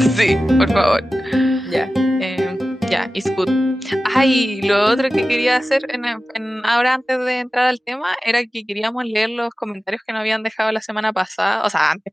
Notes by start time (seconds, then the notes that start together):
0.28 D#2 G4
0.49 C4
0.69 A#3
1.12 G4
1.32 C4
1.75 G4
1.95 C4
2.38 G4
2.60 C4
2.82 A#3
3.25 G4
3.47 C4
3.92 G4
4.16 C4
4.62 G4
4.86 C4
5.10 D#4 G4
5.18 A#4
5.22 D#5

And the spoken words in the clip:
Sí, por favor. Ya. Eh, ya, it's good. Ay, lo otro que quería hacer en, en- ahora antes de entrar al tema era que queríamos leer los comentarios que nos habían dejado la semana pasada, o sea, antes